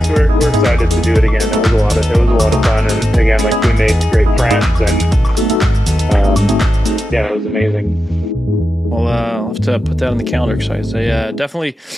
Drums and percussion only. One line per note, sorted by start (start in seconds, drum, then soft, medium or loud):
0.04 closed hi-hat medium
0.04 shaker soft
0.16 kick loud
0.16 closed hi-hat soft
0.16 shaker soft
0.41 open hi-hat loud
0.41 shaker medium
0.54 closed hi-hat medium
0.54 shaker soft
0.65 kick loud
0.65 clap loud
0.65 closed hi-hat soft
0.65 shaker soft
0.79 high woodblock medium
0.79 shaker soft
0.91 open hi-hat loud
0.91 shaker medium
1.04 closed hi-hat medium
1.04 shaker soft
1.16 kick loud
1.16 closed hi-hat medium
1.16 shaker soft
1.28 high woodblock medium
1.40 open hi-hat loud
1.40 shaker medium
1.53 closed hi-hat medium
1.53 shaker soft
1.65 kick loud
1.65 clap loud
1.65 closed hi-hat medium
1.65 shaker soft
1.78 shaker soft
1.90 open hi-hat loud
1.90 shaker medium
2.03 closed hi-hat medium
2.03 shaker soft
2.15 kick loud
2.15 closed hi-hat soft
2.15 shaker soft
2.40 open hi-hat loud
2.40 high woodblock medium
2.40 shaker medium
2.52 closed hi-hat medium
2.52 shaker soft
2.64 kick loud
2.64 clap loud
2.64 closed hi-hat soft
2.64 shaker soft
2.77 shaker soft
2.89 open hi-hat loud
2.89 shaker medium
3.02 closed hi-hat medium
3.02 shaker soft
3.14 kick loud
3.14 closed hi-hat medium
3.14 shaker soft
3.39 open hi-hat loud
3.39 shaker medium
3.52 closed hi-hat medium
3.52 shaker soft
3.63 kick medium
3.63 clap loud
3.63 closed hi-hat medium
3.63 shaker soft
3.76 shaker soft
3.88 open hi-hat loud
3.88 shaker medium
4.01 closed hi-hat medium
4.01 shaker soft
4.13 kick loud
4.13 closed hi-hat medium
4.13 shaker soft
4.38 open hi-hat loud
4.38 shaker medium
4.51 closed hi-hat medium
4.51 shaker soft
4.62 kick loud
4.62 clap loud
4.62 closed hi-hat medium
4.62 shaker soft
4.75 high woodblock medium
4.75 shaker soft
4.87 open hi-hat loud
4.87 shaker medium
5.00 closed hi-hat medium
5.00 shaker soft
5.12 kick loud
5.12 closed hi-hat medium
5.12 shaker soft
5.25 high woodblock medium
5.25 shaker soft
5.37 open hi-hat loud
5.37 shaker medium
5.50 closed hi-hat medium
5.50 shaker soft
5.61 kick loud
5.61 clap loud
5.61 closed hi-hat medium
5.61 shaker soft
5.75 shaker soft
5.86 open hi-hat loud
5.86 shaker medium
5.99 closed hi-hat medium
5.99 shaker soft
6.11 kick loud
6.11 closed hi-hat medium
6.11 shaker soft
6.24 shaker soft
6.36 open hi-hat loud
6.36 high woodblock medium
6.36 shaker medium
6.49 closed hi-hat medium
6.49 shaker soft
6.61 kick loud
6.61 clap loud
6.61 open hi-hat medium
6.61 shaker soft
6.74 shaker soft
6.86 open hi-hat loud
6.86 shaker medium
6.98 closed hi-hat medium
6.98 shaker soft
7.10 shaker soft
7.35 shaker medium
7.48 shaker soft
7.60 shaker soft
7.85 shaker medium
7.98 shaker soft
8.10 shaker soft
8.34 shaker medium
8.47 shaker soft
8.59 shaker soft
8.84 shaker medium
8.97 shaker soft
9.09 shaker soft
9.34 shaker medium
9.47 shaker soft
9.59 shaker soft
9.83 shaker medium
9.96 shaker soft
10.08 shaker soft
10.33 shaker medium
10.46 shaker soft
10.58 shaker soft
10.83 shaker medium
10.95 shaker soft
11.07 shaker soft
11.32 shaker medium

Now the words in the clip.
so we're we're excited to do it again. It was a lot of it was a lot of fun, and again, like we made great friends, and um, yeah, it was amazing. Well, uh, I'll have to put that on the calendar because I uh, definitely